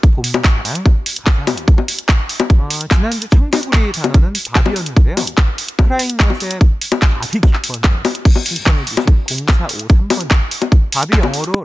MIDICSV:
0, 0, Header, 1, 2, 480
1, 0, Start_track
1, 0, Tempo, 410959
1, 40, Time_signature, 4, 2, 24, 8
1, 13487, End_track
2, 0, Start_track
2, 0, Title_t, "Drums"
2, 39, Note_on_c, 9, 36, 123
2, 39, Note_on_c, 9, 42, 62
2, 156, Note_off_c, 9, 36, 0
2, 156, Note_off_c, 9, 42, 0
2, 280, Note_on_c, 9, 46, 111
2, 396, Note_off_c, 9, 46, 0
2, 399, Note_on_c, 9, 42, 63
2, 399, Note_on_c, 9, 60, 80
2, 516, Note_off_c, 9, 42, 0
2, 516, Note_off_c, 9, 60, 0
2, 519, Note_on_c, 9, 36, 123
2, 520, Note_on_c, 9, 39, 121
2, 520, Note_on_c, 9, 42, 66
2, 636, Note_off_c, 9, 36, 0
2, 636, Note_off_c, 9, 39, 0
2, 636, Note_off_c, 9, 42, 0
2, 759, Note_on_c, 9, 46, 110
2, 876, Note_off_c, 9, 46, 0
2, 880, Note_on_c, 9, 42, 64
2, 996, Note_off_c, 9, 42, 0
2, 999, Note_on_c, 9, 36, 120
2, 1000, Note_on_c, 9, 42, 64
2, 1000, Note_on_c, 9, 60, 38
2, 1116, Note_off_c, 9, 36, 0
2, 1116, Note_off_c, 9, 42, 0
2, 1116, Note_off_c, 9, 60, 0
2, 1239, Note_on_c, 9, 46, 113
2, 1356, Note_off_c, 9, 46, 0
2, 1359, Note_on_c, 9, 42, 66
2, 1476, Note_off_c, 9, 42, 0
2, 1479, Note_on_c, 9, 36, 125
2, 1479, Note_on_c, 9, 39, 118
2, 1479, Note_on_c, 9, 42, 64
2, 1596, Note_off_c, 9, 36, 0
2, 1596, Note_off_c, 9, 39, 0
2, 1596, Note_off_c, 9, 42, 0
2, 1719, Note_on_c, 9, 46, 112
2, 1719, Note_on_c, 9, 60, 75
2, 1836, Note_off_c, 9, 46, 0
2, 1836, Note_off_c, 9, 60, 0
2, 1839, Note_on_c, 9, 42, 63
2, 1956, Note_off_c, 9, 42, 0
2, 1959, Note_on_c, 9, 36, 127
2, 1959, Note_on_c, 9, 42, 64
2, 2076, Note_off_c, 9, 36, 0
2, 2076, Note_off_c, 9, 42, 0
2, 2079, Note_on_c, 9, 60, 38
2, 2196, Note_off_c, 9, 60, 0
2, 2199, Note_on_c, 9, 46, 109
2, 2316, Note_off_c, 9, 46, 0
2, 2319, Note_on_c, 9, 42, 66
2, 2436, Note_off_c, 9, 42, 0
2, 2439, Note_on_c, 9, 36, 117
2, 2439, Note_on_c, 9, 39, 119
2, 2439, Note_on_c, 9, 42, 66
2, 2556, Note_off_c, 9, 36, 0
2, 2556, Note_off_c, 9, 39, 0
2, 2556, Note_off_c, 9, 42, 0
2, 2679, Note_on_c, 9, 46, 109
2, 2796, Note_off_c, 9, 46, 0
2, 2799, Note_on_c, 9, 42, 65
2, 2799, Note_on_c, 9, 60, 82
2, 2916, Note_off_c, 9, 42, 0
2, 2916, Note_off_c, 9, 60, 0
2, 2919, Note_on_c, 9, 36, 116
2, 2919, Note_on_c, 9, 42, 63
2, 3036, Note_off_c, 9, 36, 0
2, 3036, Note_off_c, 9, 42, 0
2, 3159, Note_on_c, 9, 46, 114
2, 3276, Note_off_c, 9, 46, 0
2, 3279, Note_on_c, 9, 42, 65
2, 3396, Note_off_c, 9, 42, 0
2, 3399, Note_on_c, 9, 36, 124
2, 3399, Note_on_c, 9, 39, 115
2, 3399, Note_on_c, 9, 42, 64
2, 3399, Note_on_c, 9, 60, 42
2, 3516, Note_off_c, 9, 36, 0
2, 3516, Note_off_c, 9, 39, 0
2, 3516, Note_off_c, 9, 42, 0
2, 3516, Note_off_c, 9, 60, 0
2, 3639, Note_on_c, 9, 46, 101
2, 3756, Note_off_c, 9, 46, 0
2, 3759, Note_on_c, 9, 42, 63
2, 3876, Note_off_c, 9, 42, 0
2, 3879, Note_on_c, 9, 36, 120
2, 3879, Note_on_c, 9, 42, 67
2, 3996, Note_off_c, 9, 36, 0
2, 3996, Note_off_c, 9, 42, 0
2, 4119, Note_on_c, 9, 46, 108
2, 4119, Note_on_c, 9, 60, 85
2, 4236, Note_off_c, 9, 46, 0
2, 4236, Note_off_c, 9, 60, 0
2, 4239, Note_on_c, 9, 42, 66
2, 4356, Note_off_c, 9, 42, 0
2, 4359, Note_on_c, 9, 36, 114
2, 4359, Note_on_c, 9, 39, 117
2, 4359, Note_on_c, 9, 42, 66
2, 4476, Note_off_c, 9, 36, 0
2, 4476, Note_off_c, 9, 39, 0
2, 4476, Note_off_c, 9, 42, 0
2, 4599, Note_on_c, 9, 46, 103
2, 4716, Note_off_c, 9, 46, 0
2, 4719, Note_on_c, 9, 42, 69
2, 4719, Note_on_c, 9, 60, 42
2, 4836, Note_off_c, 9, 42, 0
2, 4836, Note_off_c, 9, 60, 0
2, 4839, Note_on_c, 9, 36, 115
2, 4839, Note_on_c, 9, 42, 65
2, 4956, Note_off_c, 9, 36, 0
2, 4956, Note_off_c, 9, 42, 0
2, 5079, Note_on_c, 9, 46, 106
2, 5196, Note_off_c, 9, 46, 0
2, 5199, Note_on_c, 9, 42, 65
2, 5316, Note_off_c, 9, 42, 0
2, 5319, Note_on_c, 9, 36, 112
2, 5320, Note_on_c, 9, 39, 118
2, 5320, Note_on_c, 9, 42, 70
2, 5436, Note_off_c, 9, 36, 0
2, 5436, Note_off_c, 9, 39, 0
2, 5436, Note_off_c, 9, 42, 0
2, 5439, Note_on_c, 9, 60, 81
2, 5556, Note_off_c, 9, 60, 0
2, 5559, Note_on_c, 9, 46, 99
2, 5676, Note_off_c, 9, 46, 0
2, 5680, Note_on_c, 9, 42, 66
2, 5796, Note_off_c, 9, 42, 0
2, 5799, Note_on_c, 9, 36, 121
2, 5800, Note_on_c, 9, 42, 68
2, 5916, Note_off_c, 9, 36, 0
2, 5916, Note_off_c, 9, 42, 0
2, 6039, Note_on_c, 9, 46, 101
2, 6039, Note_on_c, 9, 60, 41
2, 6156, Note_off_c, 9, 46, 0
2, 6156, Note_off_c, 9, 60, 0
2, 6160, Note_on_c, 9, 42, 68
2, 6276, Note_off_c, 9, 42, 0
2, 6279, Note_on_c, 9, 36, 119
2, 6280, Note_on_c, 9, 39, 119
2, 6280, Note_on_c, 9, 42, 70
2, 6396, Note_off_c, 9, 36, 0
2, 6397, Note_off_c, 9, 39, 0
2, 6397, Note_off_c, 9, 42, 0
2, 6520, Note_on_c, 9, 46, 105
2, 6636, Note_off_c, 9, 46, 0
2, 6640, Note_on_c, 9, 42, 70
2, 6756, Note_off_c, 9, 42, 0
2, 6759, Note_on_c, 9, 36, 109
2, 6760, Note_on_c, 9, 42, 66
2, 6760, Note_on_c, 9, 60, 80
2, 6876, Note_off_c, 9, 36, 0
2, 6876, Note_off_c, 9, 42, 0
2, 6876, Note_off_c, 9, 60, 0
2, 7000, Note_on_c, 9, 46, 104
2, 7116, Note_off_c, 9, 46, 0
2, 7120, Note_on_c, 9, 42, 68
2, 7236, Note_off_c, 9, 42, 0
2, 7239, Note_on_c, 9, 36, 113
2, 7239, Note_on_c, 9, 39, 124
2, 7239, Note_on_c, 9, 42, 69
2, 7356, Note_off_c, 9, 36, 0
2, 7356, Note_off_c, 9, 39, 0
2, 7356, Note_off_c, 9, 42, 0
2, 7359, Note_on_c, 9, 60, 43
2, 7476, Note_off_c, 9, 60, 0
2, 7479, Note_on_c, 9, 46, 100
2, 7596, Note_off_c, 9, 46, 0
2, 7600, Note_on_c, 9, 42, 69
2, 7717, Note_off_c, 9, 42, 0
2, 7719, Note_on_c, 9, 36, 115
2, 7719, Note_on_c, 9, 42, 72
2, 7836, Note_off_c, 9, 36, 0
2, 7836, Note_off_c, 9, 42, 0
2, 7959, Note_on_c, 9, 46, 99
2, 8076, Note_off_c, 9, 46, 0
2, 8079, Note_on_c, 9, 42, 70
2, 8079, Note_on_c, 9, 60, 82
2, 8196, Note_off_c, 9, 42, 0
2, 8196, Note_off_c, 9, 60, 0
2, 8199, Note_on_c, 9, 36, 118
2, 8199, Note_on_c, 9, 39, 122
2, 8199, Note_on_c, 9, 42, 74
2, 8316, Note_off_c, 9, 36, 0
2, 8316, Note_off_c, 9, 39, 0
2, 8316, Note_off_c, 9, 42, 0
2, 8439, Note_on_c, 9, 46, 103
2, 8556, Note_off_c, 9, 46, 0
2, 8559, Note_on_c, 9, 42, 70
2, 8676, Note_off_c, 9, 42, 0
2, 8679, Note_on_c, 9, 36, 116
2, 8679, Note_on_c, 9, 42, 70
2, 8679, Note_on_c, 9, 60, 41
2, 8796, Note_off_c, 9, 36, 0
2, 8796, Note_off_c, 9, 42, 0
2, 8796, Note_off_c, 9, 60, 0
2, 8799, Note_on_c, 9, 39, 40
2, 8916, Note_off_c, 9, 39, 0
2, 8919, Note_on_c, 9, 46, 107
2, 9036, Note_off_c, 9, 46, 0
2, 9039, Note_on_c, 9, 42, 71
2, 9156, Note_off_c, 9, 42, 0
2, 9159, Note_on_c, 9, 36, 111
2, 9159, Note_on_c, 9, 39, 124
2, 9159, Note_on_c, 9, 42, 71
2, 9276, Note_off_c, 9, 36, 0
2, 9276, Note_off_c, 9, 39, 0
2, 9276, Note_off_c, 9, 42, 0
2, 9399, Note_on_c, 9, 46, 100
2, 9399, Note_on_c, 9, 60, 81
2, 9516, Note_off_c, 9, 46, 0
2, 9516, Note_off_c, 9, 60, 0
2, 9519, Note_on_c, 9, 42, 71
2, 9636, Note_off_c, 9, 42, 0
2, 9639, Note_on_c, 9, 36, 123
2, 9639, Note_on_c, 9, 42, 66
2, 9639, Note_on_c, 9, 49, 77
2, 9756, Note_off_c, 9, 36, 0
2, 9756, Note_off_c, 9, 42, 0
2, 9756, Note_off_c, 9, 49, 0
2, 9759, Note_on_c, 9, 60, 38
2, 9876, Note_off_c, 9, 60, 0
2, 9879, Note_on_c, 9, 46, 108
2, 9996, Note_off_c, 9, 46, 0
2, 9999, Note_on_c, 9, 42, 67
2, 10116, Note_off_c, 9, 42, 0
2, 10119, Note_on_c, 9, 36, 123
2, 10119, Note_on_c, 9, 39, 127
2, 10119, Note_on_c, 9, 42, 72
2, 10236, Note_off_c, 9, 36, 0
2, 10236, Note_off_c, 9, 39, 0
2, 10236, Note_off_c, 9, 42, 0
2, 10359, Note_on_c, 9, 46, 110
2, 10476, Note_off_c, 9, 46, 0
2, 10479, Note_on_c, 9, 42, 70
2, 10479, Note_on_c, 9, 60, 82
2, 10596, Note_off_c, 9, 42, 0
2, 10596, Note_off_c, 9, 60, 0
2, 10599, Note_on_c, 9, 36, 117
2, 10600, Note_on_c, 9, 42, 68
2, 10716, Note_off_c, 9, 36, 0
2, 10716, Note_off_c, 9, 42, 0
2, 10840, Note_on_c, 9, 46, 111
2, 10956, Note_off_c, 9, 46, 0
2, 10959, Note_on_c, 9, 42, 69
2, 11076, Note_off_c, 9, 42, 0
2, 11079, Note_on_c, 9, 36, 118
2, 11079, Note_on_c, 9, 39, 127
2, 11079, Note_on_c, 9, 42, 71
2, 11079, Note_on_c, 9, 60, 41
2, 11196, Note_off_c, 9, 36, 0
2, 11196, Note_off_c, 9, 39, 0
2, 11196, Note_off_c, 9, 42, 0
2, 11196, Note_off_c, 9, 60, 0
2, 11319, Note_on_c, 9, 46, 105
2, 11436, Note_off_c, 9, 46, 0
2, 11440, Note_on_c, 9, 42, 69
2, 11556, Note_off_c, 9, 42, 0
2, 11559, Note_on_c, 9, 36, 126
2, 11559, Note_on_c, 9, 42, 64
2, 11676, Note_off_c, 9, 36, 0
2, 11676, Note_off_c, 9, 42, 0
2, 11799, Note_on_c, 9, 46, 107
2, 11799, Note_on_c, 9, 60, 79
2, 11916, Note_off_c, 9, 46, 0
2, 11916, Note_off_c, 9, 60, 0
2, 11920, Note_on_c, 9, 42, 69
2, 12036, Note_off_c, 9, 42, 0
2, 12039, Note_on_c, 9, 36, 127
2, 12040, Note_on_c, 9, 39, 127
2, 12040, Note_on_c, 9, 42, 67
2, 12156, Note_off_c, 9, 36, 0
2, 12156, Note_off_c, 9, 39, 0
2, 12156, Note_off_c, 9, 42, 0
2, 12280, Note_on_c, 9, 46, 113
2, 12396, Note_off_c, 9, 46, 0
2, 12400, Note_on_c, 9, 42, 68
2, 12400, Note_on_c, 9, 60, 40
2, 12517, Note_off_c, 9, 42, 0
2, 12517, Note_off_c, 9, 60, 0
2, 12519, Note_on_c, 9, 36, 118
2, 12520, Note_on_c, 9, 42, 66
2, 12636, Note_off_c, 9, 36, 0
2, 12637, Note_off_c, 9, 42, 0
2, 12760, Note_on_c, 9, 46, 115
2, 12876, Note_off_c, 9, 46, 0
2, 12880, Note_on_c, 9, 42, 68
2, 12996, Note_off_c, 9, 42, 0
2, 12999, Note_on_c, 9, 36, 124
2, 13000, Note_on_c, 9, 39, 127
2, 13000, Note_on_c, 9, 42, 68
2, 13116, Note_off_c, 9, 36, 0
2, 13116, Note_off_c, 9, 39, 0
2, 13116, Note_off_c, 9, 42, 0
2, 13120, Note_on_c, 9, 60, 76
2, 13236, Note_off_c, 9, 60, 0
2, 13240, Note_on_c, 9, 46, 107
2, 13356, Note_off_c, 9, 46, 0
2, 13359, Note_on_c, 9, 42, 66
2, 13476, Note_off_c, 9, 42, 0
2, 13487, End_track
0, 0, End_of_file